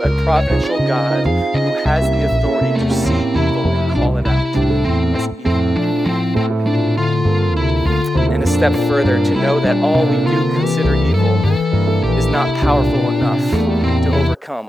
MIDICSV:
0, 0, Header, 1, 6, 480
1, 0, Start_track
1, 0, Tempo, 598205
1, 46, Time_signature, 6, 3, 24, 8
1, 11516, End_track
2, 0, Start_track
2, 0, Title_t, "Grand piano"
2, 0, Program_c, 0, 0
2, 398, Note_on_c, 0, 60, 76
2, 401, Note_on_c, 0, 63, 68
2, 403, Note_on_c, 0, 65, 65
2, 406, Note_on_c, 0, 68, 83
2, 772, Note_off_c, 0, 60, 0
2, 774, Note_off_c, 0, 63, 0
2, 775, Note_off_c, 0, 65, 0
2, 776, Note_off_c, 0, 68, 0
2, 878, Note_on_c, 0, 60, 75
2, 878, Note_on_c, 0, 63, 63
2, 883, Note_on_c, 0, 65, 63
2, 885, Note_on_c, 0, 70, 78
2, 975, Note_off_c, 0, 60, 0
2, 975, Note_off_c, 0, 63, 0
2, 978, Note_off_c, 0, 65, 0
2, 978, Note_off_c, 0, 70, 0
2, 999, Note_on_c, 0, 60, 74
2, 1004, Note_on_c, 0, 65, 73
2, 1006, Note_on_c, 0, 63, 69
2, 1011, Note_on_c, 0, 68, 90
2, 1466, Note_off_c, 0, 60, 0
2, 1469, Note_off_c, 0, 63, 0
2, 1469, Note_off_c, 0, 65, 0
2, 1472, Note_off_c, 0, 68, 0
2, 1603, Note_on_c, 0, 61, 59
2, 1604, Note_on_c, 0, 58, 62
2, 1608, Note_on_c, 0, 64, 60
2, 1609, Note_on_c, 0, 67, 68
2, 1883, Note_off_c, 0, 61, 0
2, 1884, Note_off_c, 0, 58, 0
2, 1886, Note_off_c, 0, 64, 0
2, 1886, Note_off_c, 0, 67, 0
2, 1959, Note_on_c, 0, 58, 68
2, 1962, Note_on_c, 0, 61, 67
2, 1964, Note_on_c, 0, 64, 71
2, 1969, Note_on_c, 0, 69, 83
2, 2242, Note_off_c, 0, 58, 0
2, 2243, Note_off_c, 0, 61, 0
2, 2244, Note_off_c, 0, 64, 0
2, 2247, Note_off_c, 0, 69, 0
2, 2321, Note_on_c, 0, 58, 84
2, 2326, Note_on_c, 0, 61, 79
2, 2327, Note_on_c, 0, 64, 74
2, 2332, Note_on_c, 0, 67, 86
2, 2443, Note_on_c, 0, 73, 67
2, 2670, Note_off_c, 0, 73, 0
2, 2694, Note_on_c, 0, 82, 62
2, 2916, Note_off_c, 0, 82, 0
2, 2921, Note_off_c, 0, 64, 0
2, 2925, Note_off_c, 0, 67, 0
2, 2926, Note_off_c, 0, 58, 0
2, 2927, Note_on_c, 0, 57, 60
2, 2929, Note_off_c, 0, 61, 0
2, 2932, Note_on_c, 0, 60, 58
2, 2933, Note_on_c, 0, 64, 60
2, 2937, Note_on_c, 0, 67, 66
2, 3484, Note_off_c, 0, 57, 0
2, 3487, Note_off_c, 0, 60, 0
2, 3487, Note_off_c, 0, 64, 0
2, 3489, Note_off_c, 0, 67, 0
2, 3646, Note_on_c, 0, 57, 71
2, 3649, Note_on_c, 0, 60, 66
2, 3650, Note_on_c, 0, 64, 63
2, 3657, Note_on_c, 0, 67, 80
2, 3742, Note_off_c, 0, 57, 0
2, 3743, Note_off_c, 0, 60, 0
2, 3744, Note_off_c, 0, 64, 0
2, 3747, Note_off_c, 0, 67, 0
2, 3765, Note_on_c, 0, 57, 76
2, 3765, Note_on_c, 0, 60, 70
2, 3768, Note_on_c, 0, 64, 67
2, 3772, Note_on_c, 0, 69, 85
2, 4232, Note_off_c, 0, 57, 0
2, 4232, Note_off_c, 0, 60, 0
2, 4233, Note_off_c, 0, 64, 0
2, 4235, Note_off_c, 0, 69, 0
2, 4368, Note_on_c, 0, 57, 65
2, 4370, Note_on_c, 0, 60, 55
2, 4376, Note_on_c, 0, 64, 56
2, 4377, Note_on_c, 0, 69, 70
2, 4926, Note_off_c, 0, 57, 0
2, 4926, Note_off_c, 0, 60, 0
2, 4930, Note_off_c, 0, 64, 0
2, 4930, Note_off_c, 0, 69, 0
2, 5087, Note_on_c, 0, 57, 70
2, 5089, Note_on_c, 0, 60, 64
2, 5093, Note_on_c, 0, 64, 69
2, 5098, Note_on_c, 0, 69, 78
2, 5183, Note_off_c, 0, 57, 0
2, 5184, Note_off_c, 0, 60, 0
2, 5186, Note_off_c, 0, 64, 0
2, 5188, Note_off_c, 0, 69, 0
2, 5211, Note_on_c, 0, 57, 72
2, 5214, Note_on_c, 0, 60, 68
2, 5215, Note_on_c, 0, 64, 74
2, 5220, Note_on_c, 0, 69, 84
2, 5675, Note_off_c, 0, 57, 0
2, 5677, Note_off_c, 0, 60, 0
2, 5677, Note_off_c, 0, 64, 0
2, 5679, Note_off_c, 0, 69, 0
2, 5814, Note_on_c, 0, 58, 68
2, 5816, Note_on_c, 0, 60, 60
2, 5818, Note_on_c, 0, 65, 58
2, 5826, Note_on_c, 0, 69, 70
2, 6369, Note_off_c, 0, 58, 0
2, 6370, Note_off_c, 0, 60, 0
2, 6371, Note_off_c, 0, 65, 0
2, 6375, Note_off_c, 0, 69, 0
2, 6533, Note_on_c, 0, 58, 67
2, 6535, Note_on_c, 0, 60, 66
2, 6539, Note_on_c, 0, 65, 64
2, 6539, Note_on_c, 0, 72, 75
2, 6626, Note_off_c, 0, 58, 0
2, 6627, Note_off_c, 0, 60, 0
2, 6629, Note_off_c, 0, 65, 0
2, 6629, Note_off_c, 0, 72, 0
2, 6647, Note_on_c, 0, 58, 76
2, 6649, Note_on_c, 0, 60, 72
2, 6651, Note_on_c, 0, 69, 84
2, 6652, Note_on_c, 0, 65, 69
2, 7113, Note_off_c, 0, 58, 0
2, 7114, Note_off_c, 0, 60, 0
2, 7115, Note_off_c, 0, 65, 0
2, 7115, Note_off_c, 0, 69, 0
2, 7242, Note_on_c, 0, 58, 68
2, 7247, Note_on_c, 0, 60, 58
2, 7250, Note_on_c, 0, 65, 57
2, 7253, Note_on_c, 0, 70, 71
2, 7803, Note_off_c, 0, 58, 0
2, 7805, Note_off_c, 0, 60, 0
2, 7806, Note_off_c, 0, 65, 0
2, 7808, Note_off_c, 0, 70, 0
2, 7968, Note_on_c, 0, 58, 73
2, 7969, Note_on_c, 0, 60, 63
2, 7976, Note_on_c, 0, 72, 81
2, 7977, Note_on_c, 0, 65, 68
2, 8063, Note_off_c, 0, 58, 0
2, 8064, Note_off_c, 0, 60, 0
2, 8067, Note_off_c, 0, 72, 0
2, 8068, Note_off_c, 0, 65, 0
2, 8089, Note_on_c, 0, 58, 70
2, 8090, Note_on_c, 0, 60, 65
2, 8092, Note_on_c, 0, 65, 71
2, 8095, Note_on_c, 0, 69, 85
2, 8553, Note_off_c, 0, 58, 0
2, 8554, Note_off_c, 0, 60, 0
2, 8554, Note_off_c, 0, 65, 0
2, 8556, Note_off_c, 0, 69, 0
2, 8686, Note_on_c, 0, 58, 63
2, 8692, Note_on_c, 0, 62, 58
2, 8693, Note_on_c, 0, 64, 57
2, 8693, Note_on_c, 0, 69, 70
2, 9243, Note_off_c, 0, 58, 0
2, 9246, Note_off_c, 0, 62, 0
2, 9246, Note_off_c, 0, 69, 0
2, 9247, Note_off_c, 0, 64, 0
2, 9401, Note_on_c, 0, 58, 69
2, 9403, Note_on_c, 0, 62, 65
2, 9408, Note_on_c, 0, 64, 68
2, 9409, Note_on_c, 0, 70, 72
2, 9498, Note_off_c, 0, 58, 0
2, 9499, Note_off_c, 0, 62, 0
2, 9502, Note_off_c, 0, 64, 0
2, 9503, Note_off_c, 0, 70, 0
2, 9519, Note_on_c, 0, 58, 71
2, 9521, Note_on_c, 0, 62, 67
2, 9525, Note_on_c, 0, 64, 72
2, 9527, Note_on_c, 0, 69, 90
2, 9986, Note_off_c, 0, 58, 0
2, 9987, Note_off_c, 0, 62, 0
2, 9989, Note_off_c, 0, 64, 0
2, 9990, Note_off_c, 0, 69, 0
2, 10124, Note_on_c, 0, 58, 65
2, 10125, Note_on_c, 0, 62, 63
2, 10127, Note_on_c, 0, 64, 61
2, 10129, Note_on_c, 0, 67, 77
2, 10680, Note_off_c, 0, 58, 0
2, 10680, Note_off_c, 0, 62, 0
2, 10681, Note_off_c, 0, 64, 0
2, 10682, Note_off_c, 0, 67, 0
2, 10843, Note_on_c, 0, 58, 68
2, 10843, Note_on_c, 0, 62, 68
2, 10844, Note_on_c, 0, 64, 66
2, 10853, Note_on_c, 0, 69, 84
2, 10937, Note_off_c, 0, 58, 0
2, 10937, Note_off_c, 0, 62, 0
2, 10938, Note_off_c, 0, 64, 0
2, 10942, Note_off_c, 0, 69, 0
2, 10959, Note_on_c, 0, 58, 73
2, 10962, Note_on_c, 0, 62, 69
2, 10968, Note_on_c, 0, 64, 65
2, 10969, Note_on_c, 0, 67, 83
2, 11423, Note_off_c, 0, 58, 0
2, 11425, Note_off_c, 0, 62, 0
2, 11428, Note_off_c, 0, 64, 0
2, 11428, Note_off_c, 0, 67, 0
2, 11516, End_track
3, 0, Start_track
3, 0, Title_t, "Lead electric guitar"
3, 0, Program_c, 1, 29
3, 0, Note_on_c, 1, 70, 92
3, 290, Note_on_c, 1, 73, 86
3, 305, Note_off_c, 1, 70, 0
3, 512, Note_off_c, 1, 73, 0
3, 516, Note_on_c, 1, 75, 93
3, 970, Note_off_c, 1, 75, 0
3, 1008, Note_on_c, 1, 77, 79
3, 1239, Note_on_c, 1, 75, 89
3, 1255, Note_off_c, 1, 77, 0
3, 1466, Note_off_c, 1, 75, 0
3, 1492, Note_on_c, 1, 76, 84
3, 2213, Note_on_c, 1, 57, 73
3, 2420, Note_off_c, 1, 76, 0
3, 2449, Note_off_c, 1, 57, 0
3, 2452, Note_on_c, 1, 60, 72
3, 2690, Note_on_c, 1, 64, 92
3, 2699, Note_off_c, 1, 60, 0
3, 3139, Note_off_c, 1, 64, 0
3, 3170, Note_on_c, 1, 62, 71
3, 3235, Note_off_c, 1, 62, 0
3, 3413, Note_on_c, 1, 64, 77
3, 3648, Note_off_c, 1, 64, 0
3, 3651, Note_on_c, 1, 62, 73
3, 3875, Note_off_c, 1, 62, 0
3, 3886, Note_on_c, 1, 60, 74
3, 4123, Note_off_c, 1, 60, 0
3, 4133, Note_on_c, 1, 60, 72
3, 4198, Note_off_c, 1, 60, 0
3, 4376, Note_on_c, 1, 60, 84
3, 4619, Note_on_c, 1, 62, 75
3, 4622, Note_off_c, 1, 60, 0
3, 4852, Note_on_c, 1, 60, 75
3, 4864, Note_off_c, 1, 62, 0
3, 5076, Note_off_c, 1, 60, 0
3, 5106, Note_on_c, 1, 60, 77
3, 5169, Note_off_c, 1, 60, 0
3, 5350, Note_on_c, 1, 62, 77
3, 5566, Note_off_c, 1, 62, 0
3, 5596, Note_on_c, 1, 65, 98
3, 6033, Note_off_c, 1, 65, 0
3, 6070, Note_on_c, 1, 64, 92
3, 6306, Note_off_c, 1, 64, 0
3, 6309, Note_on_c, 1, 65, 84
3, 6549, Note_off_c, 1, 65, 0
3, 6557, Note_on_c, 1, 64, 84
3, 6619, Note_off_c, 1, 64, 0
3, 6796, Note_on_c, 1, 62, 80
3, 7012, Note_off_c, 1, 62, 0
3, 7021, Note_on_c, 1, 62, 85
3, 7505, Note_off_c, 1, 62, 0
3, 7508, Note_on_c, 1, 64, 84
3, 7740, Note_off_c, 1, 64, 0
3, 7743, Note_on_c, 1, 62, 83
3, 7978, Note_off_c, 1, 62, 0
3, 7988, Note_on_c, 1, 62, 89
3, 8227, Note_off_c, 1, 62, 0
3, 8236, Note_on_c, 1, 65, 81
3, 8472, Note_off_c, 1, 65, 0
3, 8473, Note_on_c, 1, 67, 97
3, 8910, Note_off_c, 1, 67, 0
3, 8939, Note_on_c, 1, 69, 86
3, 9175, Note_off_c, 1, 69, 0
3, 9184, Note_on_c, 1, 69, 96
3, 9654, Note_off_c, 1, 69, 0
3, 9657, Note_on_c, 1, 67, 81
3, 9898, Note_on_c, 1, 64, 87
3, 9900, Note_off_c, 1, 67, 0
3, 10130, Note_off_c, 1, 64, 0
3, 10134, Note_on_c, 1, 62, 99
3, 10855, Note_on_c, 1, 57, 86
3, 10871, Note_off_c, 1, 62, 0
3, 11097, Note_off_c, 1, 57, 0
3, 11102, Note_on_c, 1, 60, 83
3, 11333, Note_on_c, 1, 64, 95
3, 11340, Note_off_c, 1, 60, 0
3, 11516, Note_off_c, 1, 64, 0
3, 11516, End_track
4, 0, Start_track
4, 0, Title_t, "Bass clarinet"
4, 0, Program_c, 2, 71
4, 2225, Note_on_c, 2, 40, 66
4, 2441, Note_off_c, 2, 40, 0
4, 2465, Note_on_c, 2, 45, 63
4, 2682, Note_off_c, 2, 45, 0
4, 2703, Note_on_c, 2, 48, 73
4, 3145, Note_off_c, 2, 48, 0
4, 3183, Note_on_c, 2, 46, 71
4, 3289, Note_off_c, 2, 46, 0
4, 3429, Note_on_c, 2, 48, 65
4, 3645, Note_off_c, 2, 48, 0
4, 3671, Note_on_c, 2, 45, 65
4, 3886, Note_off_c, 2, 45, 0
4, 3912, Note_on_c, 2, 45, 65
4, 4126, Note_off_c, 2, 45, 0
4, 4151, Note_on_c, 2, 45, 68
4, 4255, Note_off_c, 2, 45, 0
4, 4392, Note_on_c, 2, 45, 68
4, 4607, Note_off_c, 2, 45, 0
4, 4636, Note_on_c, 2, 46, 72
4, 4849, Note_off_c, 2, 46, 0
4, 4870, Note_on_c, 2, 45, 75
4, 5086, Note_off_c, 2, 45, 0
4, 5115, Note_on_c, 2, 45, 68
4, 5218, Note_off_c, 2, 45, 0
4, 5353, Note_on_c, 2, 46, 70
4, 5568, Note_off_c, 2, 46, 0
4, 5596, Note_on_c, 2, 50, 80
4, 6033, Note_off_c, 2, 50, 0
4, 6081, Note_on_c, 2, 48, 75
4, 6292, Note_off_c, 2, 48, 0
4, 6317, Note_on_c, 2, 50, 78
4, 6530, Note_off_c, 2, 50, 0
4, 6561, Note_on_c, 2, 48, 76
4, 6663, Note_off_c, 2, 48, 0
4, 6805, Note_on_c, 2, 46, 72
4, 7014, Note_off_c, 2, 46, 0
4, 7038, Note_on_c, 2, 46, 80
4, 7474, Note_off_c, 2, 46, 0
4, 7517, Note_on_c, 2, 48, 82
4, 7729, Note_off_c, 2, 48, 0
4, 7756, Note_on_c, 2, 46, 77
4, 7969, Note_off_c, 2, 46, 0
4, 7995, Note_on_c, 2, 46, 73
4, 8208, Note_off_c, 2, 46, 0
4, 8234, Note_on_c, 2, 50, 77
4, 8447, Note_off_c, 2, 50, 0
4, 8468, Note_on_c, 2, 52, 87
4, 8908, Note_off_c, 2, 52, 0
4, 8954, Note_on_c, 2, 53, 85
4, 9167, Note_off_c, 2, 53, 0
4, 9188, Note_on_c, 2, 52, 87
4, 9627, Note_off_c, 2, 52, 0
4, 9672, Note_on_c, 2, 52, 76
4, 9885, Note_off_c, 2, 52, 0
4, 9906, Note_on_c, 2, 48, 79
4, 10121, Note_off_c, 2, 48, 0
4, 10141, Note_on_c, 2, 46, 84
4, 10821, Note_off_c, 2, 46, 0
4, 10856, Note_on_c, 2, 40, 74
4, 11074, Note_off_c, 2, 40, 0
4, 11087, Note_on_c, 2, 45, 77
4, 11309, Note_off_c, 2, 45, 0
4, 11335, Note_on_c, 2, 48, 78
4, 11516, Note_off_c, 2, 48, 0
4, 11516, End_track
5, 0, Start_track
5, 0, Title_t, "Fretless electric bass"
5, 0, Program_c, 3, 35
5, 37, Note_on_c, 3, 37, 94
5, 370, Note_off_c, 3, 37, 0
5, 399, Note_on_c, 3, 36, 89
5, 512, Note_off_c, 3, 36, 0
5, 636, Note_on_c, 3, 49, 82
5, 1003, Note_on_c, 3, 41, 83
5, 1015, Note_off_c, 3, 49, 0
5, 1115, Note_off_c, 3, 41, 0
5, 1237, Note_on_c, 3, 49, 83
5, 1352, Note_off_c, 3, 49, 0
5, 1488, Note_on_c, 3, 36, 95
5, 1817, Note_off_c, 3, 36, 0
5, 1851, Note_on_c, 3, 34, 74
5, 1960, Note_off_c, 3, 34, 0
5, 2095, Note_on_c, 3, 48, 84
5, 2449, Note_on_c, 3, 40, 81
5, 2461, Note_off_c, 3, 48, 0
5, 2559, Note_off_c, 3, 40, 0
5, 2685, Note_on_c, 3, 40, 71
5, 2797, Note_off_c, 3, 40, 0
5, 2924, Note_on_c, 3, 41, 91
5, 3171, Note_on_c, 3, 36, 83
5, 3183, Note_off_c, 3, 41, 0
5, 3390, Note_off_c, 3, 36, 0
5, 3415, Note_on_c, 3, 36, 88
5, 3523, Note_off_c, 3, 36, 0
5, 3661, Note_on_c, 3, 36, 90
5, 3876, Note_off_c, 3, 36, 0
5, 3899, Note_on_c, 3, 40, 81
5, 4115, Note_off_c, 3, 40, 0
5, 4382, Note_on_c, 3, 41, 89
5, 4597, Note_off_c, 3, 41, 0
5, 4625, Note_on_c, 3, 53, 79
5, 4729, Note_off_c, 3, 53, 0
5, 4862, Note_on_c, 3, 53, 80
5, 5077, Note_off_c, 3, 53, 0
5, 5104, Note_on_c, 3, 45, 93
5, 5787, Note_off_c, 3, 45, 0
5, 5818, Note_on_c, 3, 43, 93
5, 6061, Note_off_c, 3, 43, 0
5, 6061, Note_on_c, 3, 38, 84
5, 6277, Note_off_c, 3, 38, 0
5, 6304, Note_on_c, 3, 38, 95
5, 6409, Note_off_c, 3, 38, 0
5, 6543, Note_on_c, 3, 38, 90
5, 6758, Note_off_c, 3, 38, 0
5, 6777, Note_on_c, 3, 41, 80
5, 6995, Note_off_c, 3, 41, 0
5, 7259, Note_on_c, 3, 43, 89
5, 7476, Note_off_c, 3, 43, 0
5, 7502, Note_on_c, 3, 55, 84
5, 7608, Note_off_c, 3, 55, 0
5, 7738, Note_on_c, 3, 55, 79
5, 7955, Note_off_c, 3, 55, 0
5, 7980, Note_on_c, 3, 48, 94
5, 8664, Note_off_c, 3, 48, 0
5, 8701, Note_on_c, 3, 36, 91
5, 8936, Note_off_c, 3, 36, 0
5, 8936, Note_on_c, 3, 43, 88
5, 9153, Note_off_c, 3, 43, 0
5, 9177, Note_on_c, 3, 43, 84
5, 9284, Note_off_c, 3, 43, 0
5, 9412, Note_on_c, 3, 43, 94
5, 9630, Note_off_c, 3, 43, 0
5, 9652, Note_on_c, 3, 34, 75
5, 9870, Note_off_c, 3, 34, 0
5, 10128, Note_on_c, 3, 36, 95
5, 10347, Note_off_c, 3, 36, 0
5, 10367, Note_on_c, 3, 48, 83
5, 10477, Note_off_c, 3, 48, 0
5, 10603, Note_on_c, 3, 48, 86
5, 10824, Note_off_c, 3, 48, 0
5, 10850, Note_on_c, 3, 40, 96
5, 11516, Note_off_c, 3, 40, 0
5, 11516, End_track
6, 0, Start_track
6, 0, Title_t, "Muted fretless electric bass strokes"
6, 1122, Note_on_c, 9, 29, 35
6, 1202, Note_off_c, 9, 29, 0
6, 1964, Note_on_c, 9, 29, 35
6, 2045, Note_off_c, 9, 29, 0
6, 2568, Note_on_c, 9, 29, 35
6, 2648, Note_off_c, 9, 29, 0
6, 4263, Note_on_c, 9, 29, 33
6, 4343, Note_off_c, 9, 29, 0
6, 6420, Note_on_c, 9, 29, 32
6, 6500, Note_off_c, 9, 29, 0
6, 7143, Note_on_c, 9, 29, 35
6, 7223, Note_off_c, 9, 29, 0
6, 9299, Note_on_c, 9, 29, 34
6, 9379, Note_off_c, 9, 29, 0
6, 10007, Note_on_c, 9, 29, 32
6, 10088, Note_off_c, 9, 29, 0
6, 11516, End_track
0, 0, End_of_file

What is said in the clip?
a providential God who has the authority to see evil and call it out as evil. And a step further, to know that all we do consider evil is not powerful enough to overcome